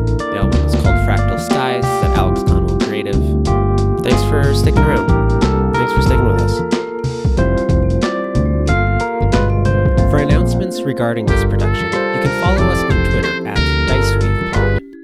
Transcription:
Already playing: A1 A#3 D4 E4 A4 A#4
0.07 closed hi-hat
0.19 D5, closed hi-hat, muted conga
0.42 C2
0.52 D2, snare, closed hi-hat, low conga
0.73 snare
0.84 G1 A3 A#3 F4 F5, kick, closed hi-hat
1.17 D5, closed hi-hat
1.37 high conga
1.50 G4, snare, clap, closed hi-hat
1.82 G4, open hi-hat, low conga
2.03 kick
2.15 F1 G3 C4 E4 F4, closed hi-hat, muted conga, high conga
2.36 muted fretless electric bass stroke, closed hi-hat
2.47 F1, kick, closed hi-hat, muted conga, high conga
2.68 closed hi-hat
2.80 snare, clap, closed hi-hat
3.13 D2, closed hi-hat, low conga
3.45 G1 A3 A#3 F4 G4, closed hi-hat
3.78 closed hi-hat, muted conga
3.98 high conga
4.06 B4, closed hi-hat
4.11 G1 G#3 B3 F4 G#4, snare, clap
4.43 open hi-hat, low conga
4.64 kick
4.76 C2 G3 A#3 D4 E4 A#4, kick, closed hi-hat, muted conga, high conga
4.96 muted fretless electric bass stroke, closed hi-hat
5.08 A1 G4, kick, closed hi-hat, high conga
5.30 closed hi-hat
5.41 C2 A4, snare, clap, closed hi-hat
5.73 A#4, closed hi-hat, low conga
5.96 C2
6.06 G1 A#3 F4 A4, kick, closed hi-hat, muted conga
6.39 closed hi-hat, muted conga
6.59 high conga
6.71 snare, clap, closed hi-hat
7.04 open hi-hat, low conga
7.25 kick
7.37 F1 G3 C4 E4 F4 C5, closed hi-hat, muted conga, high conga
7.58 muted fretless electric bass stroke, closed hi-hat
7.69 F1, kick, closed hi-hat, muted conga, high conga
7.90 closed hi-hat
8.02 D5, snare, clap, closed hi-hat
8.35 D2, closed hi-hat, muted conga, low conga
8.67 G1 A#3 F4 A4 F5, closed hi-hat, muted conga
9.00 A#4, closed hi-hat, muted conga
9.21 G1, high conga
9.32 G1 B2 G#3 F4 B4, snare, clap, closed hi-hat, muted conga
9.65 C5, closed hi-hat, low conga
9.85 kick
9.97 G1 A3 A#3 C4 F4, kick, closed hi-hat, muted conga, high conga
10.18 muted fretless electric bass stroke, closed hi-hat
10.30 A#1, kick, closed hi-hat, muted conga, high conga
10.51 closed hi-hat
11.26 G1 G3 F4 G4 A4 A#4, kick, closed hi-hat, muted conga
11.60 A4, closed hi-hat, muted conga
11.80 high conga
11.92 G3 F4 C5 A5, cross-stick, closed hi-hat, muted conga
12.25 A#4, open hi-hat, muted conga, low conga
12.46 kick
12.57 F1 F3 C4 E4 G4 A4 D5, closed hi-hat, muted conga, high conga
12.78 muted fretless electric bass stroke, closed hi-hat
12.90 F1 C5, kick, closed hi-hat, muted conga, high conga
13.11 closed hi-hat
13.23 C5, cross-stick, closed hi-hat
13.55 D2 A#4, closed hi-hat, muted conga, low conga
13.87 G1 G3 F4 A4 A#4, closed hi-hat, muted conga
14.17 A#4, closed hi-hat
14.22 A4
14.41 high conga
14.52 G1 G3 F4 G#4 B4, cross-stick, closed hi-hat, muted conga
14.56 A#4
14.63 B4

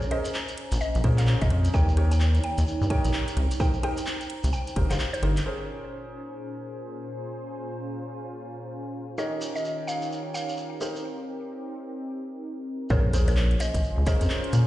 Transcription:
Already playing: C#4 C5 G#5 A#5
0.02 shekere
0.11 C#4 G#4 A#4 C5 D#5, cross-stick, closed hi-hat
0.25 closed hi-hat, shekere
0.34 clap, shekere
0.48 closed hi-hat, shekere
0.57 closed hi-hat
0.72 A#1, closed hi-hat, shekere
0.81 D#5, shekere
0.95 A#1, closed hi-hat, shekere
1.04 A#2 C#4 G#4 A#4 C5, kick, closed hi-hat
1.18 F5, clap, closed hi-hat, shekere
1.27 clap, shekere
1.41 G#1 D#5, kick, closed hi-hat, shekere
1.50 F2, cross-stick, closed hi-hat
1.65 closed hi-hat, shekere
1.74 D#2 D#4 G4 A#4 C#5 G5, kick, shekere
1.79 C#5
1.88 shekere
1.97 D#4 G4 A#4 C#5, cross-stick, closed hi-hat
2.09 G5, closed hi-hat, shekere
2.20 clap, shekere
2.35 closed hi-hat, shekere
2.44 G5, closed hi-hat
2.58 D#2, closed hi-hat, shekere
2.67 shekere
2.81 G2, shekere
2.90 D#4 G4 A#4 C#5 G5, kick, closed hi-hat
3.04 A#1, closed hi-hat, shekere
3.13 clap, shekere
3.28 closed hi-hat, shekere
3.37 C2, cross-stick, closed hi-hat
3.51 C5, closed hi-hat, shekere
3.60 D#4 G4 A#4 C5 G5, kick, shekere
3.73 shekere
3.83 D#4 G4 A#4 C5 G5, cross-stick, closed hi-hat
3.97 closed hi-hat, shekere
4.06 clap, shekere
4.21 closed hi-hat, shekere
4.30 closed hi-hat
4.43 C2, closed hi-hat, shekere
4.53 G5, shekere
4.67 closed hi-hat, shekere
4.76 G1 D#4 G4 A#4 C5, kick, closed hi-hat
4.90 G1 D#4 G4 A#4 C5 F5, clap, closed hi-hat, shekere
4.99 clap, shekere
5.13 C5, closed hi-hat, shekere
5.23 G1 D#4 G4 A#4 C5, closed hi-hat
5.37 clap, closed hi-hat, shekere
5.46 A#2 C#4 F4 G#4 A#4 C5
5.68 G#5
9.18 D#3 D#4 G4 A#4 C#5 D#5, shekere
9.30 C#5
9.40 G5, shekere
9.55 D#5, shekere
9.65 shekere
9.87 F5, shekere
10.02 shekere
10.12 shekere
10.34 F5, shekere
10.49 shekere
10.57 shekere
10.81 C4 D#4 G4 A#4 C5, shekere
10.96 shekere
12.90 A#1 C#4 F4 G#4 A#4 C5 C#5, kick, sub drop, shekere
13.09 G#5
13.13 C#4 G#4 A#4 C5, cross-stick, closed hi-hat, shekere
13.28 A#4 C#5, closed hi-hat, shekere
13.36 clap, shekere
13.51 closed hi-hat
13.60 C5 D#5, closed hi-hat, shekere
13.74 A#1, kick, closed hi-hat, shekere
13.84 shekere
13.98 C#2
14.07 C#4 G#4 A#4 C5 D#5, kick, closed hi-hat, shekere
14.21 F2, closed hi-hat, shekere
14.30 clap, shekere
14.44 closed hi-hat
14.53 A#2, cross-stick, closed hi-hat, shekere

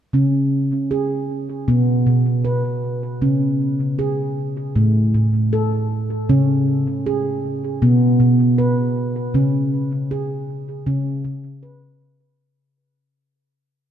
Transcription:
0.13 C#3 C#4
0.91 G#4
1.68 B2 B3
2.07 B2
2.45 B4
3.22 C#3 C#4
3.99 G#4
4.76 A2 A3
5.14 A2
5.53 A4
6.29 C#3 C#4
7.06 G#4
7.82 B2 B3
8.20 B2
8.58 B4
9.34 C#3 C#4
10.11 G#4
10.86 C#3 C#4
11.25 C#3
11.63 B4

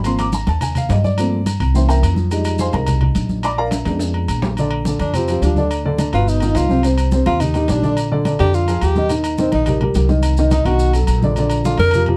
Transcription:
Already playing: G#1
0.04 F3 A#3 C4 C6, high conga, low agogo, maracas
0.18 D6, high conga, low agogo, maracas
0.33 A#5, high conga, maracas
0.47 D#2 A5, high conga, low agogo, maracas
0.61 G#5, high conga, low conga, low agogo, maracas
0.75 F5, high conga, low conga, low agogo, maracas
0.89 G2 D#5, high conga, low timbale, low agogo, maracas
1.04 D5, high conga, maracas
1.18 F3 A3 A#3 C4, high conga, low agogo, maracas
1.32 high conga
1.46 high conga, low agogo, maracas
1.60 C2, high conga, low agogo, maracas
1.74 E3 A#3 C#4 C5 E5 G5 C6, high conga, maracas
1.88 A#4 E5 G5 A#5, high conga, low agogo, maracas
2.03 F2, high conga, low agogo, maracas
2.16 high conga, maracas
2.31 G3 G#3 D#4, low agogo, maracas
2.45 high conga, low agogo, maracas
2.58 C5 F5 G#5 C6, high conga, maracas
2.73 C2 A#4 A#5, high conga, low agogo, maracas
2.87 high conga, low conga, low agogo, maracas
3.01 high conga, low conga, low agogo
3.15 A#1, high conga, low agogo, maracas
3.29 high conga, maracas
3.43 D5 A#5 B5 D6, low agogo, maracas
3.58 A#4 D5 F5 A#5, high conga
3.71 high conga, high timbale, low agogo, maracas
3.85 F2 G#3 B3 D4, high timbale, low agogo, maracas
3.99 high conga, high timbale, maracas
4.14 high conga, low agogo
4.28 A#1, high conga, low agogo, maracas
4.42 high conga, low timbale, maracas
4.57 D3 D4 D5, high conga, low agogo, maracas
4.71 high conga, low agogo
4.85 D3 D4 D5, high conga, maracas
5.00 F2 D4, high conga, low agogo, maracas
5.14 F3 C4 F4 G4, high conga, low conga, low agogo, maracas
5.28 F3 F4 G4, high conga, low agogo, maracas
5.42 D2 F3 D4 F4 G4, high conga, low agogo, maracas
5.56 D3 D4 D5, high conga, maracas
5.71 low agogo, maracas
5.84 D3 D4 D5, high conga
5.98 D3 D4 D5, high conga, low agogo, maracas
6.13 G1 B2 B3 F4 B4, high conga, low agogo, maracas
6.27 D#4, high conga, maracas
6.40 D#3 D#4 F4, high conga, low agogo, maracas
6.55 C2 F4, high conga, low timbale, low agogo, maracas
6.70 C3 C4 C5, high conga, maracas
6.83 C3 C4 C5, high conga, low agogo, maracas
6.98 high conga, low agogo, maracas
7.11 C3 C4 C5, high conga, maracas
7.26 D#2 F4, high conga, low agogo, maracas
7.40 D#3 D#4 G4, high conga, low conga, low agogo, maracas
7.54 D#3 D#4 G4, high conga, low agogo, maracas
7.68 A#1 D#3 D4 D#4 G4, high conga, low timbale, low agogo, maracas
7.82 D3 D4 D5, high conga, maracas
7.97 high conga, low agogo, maracas
8.12 D3 D4 D5, high conga
8.25 D3 D4 D5, high conga, low agogo, maracas
8.39 F2 D3 D4 G4 D5, low agogo, maracas
8.53 F4, high conga, maracas
8.67 F3 F4 G#4, high conga, low agogo, maracas
8.81 D#2 G4, high conga, low agogo, maracas
8.96 D#3 D#4 D#5, high conga, maracas
9.09 D#3 D#4 D#5, high conga, low agogo, maracas
9.24 high conga, low agogo, maracas
9.38 D#3 C4 D#4 D#5, high conga, maracas
9.52 A#1 D#4, high conga, low agogo, maracas
9.66 G3 G4 A#4, high conga, low conga, low agogo, maracas
9.81 G3 G4 A#4, high conga, low conga, low agogo
9.94 C2 G3 G4 A#4, high conga, low agogo, maracas
10.09 D#3 D#4 D#5, high conga, maracas
10.23 high conga, low agogo, maracas
10.37 D#3 D#4 D#5, high conga, maracas
10.51 D#3 D#4 D#5, high conga, low agogo, maracas
10.65 B1 D#3 D#4 F#4 D#5, high conga, low agogo, maracas
10.79 high conga, maracas
10.93 F#3 F#4 A4, high conga, low agogo, maracas
11.07 A#1, high conga, low agogo, maracas
11.22 D3 D4 D5, high conga, maracas
11.36 D3 D4 D5, high conga, low agogo, maracas
11.50 high conga, low agogo, maracas
11.65 D3 D4 F4 D5, high conga, maracas
11.78 F2 A#4, high conga, low agogo, maracas
11.91 F3 F4 G4, high conga, low conga, low agogo, maracas
12.06 F3 F4 G4, high conga, low conga, low agogo

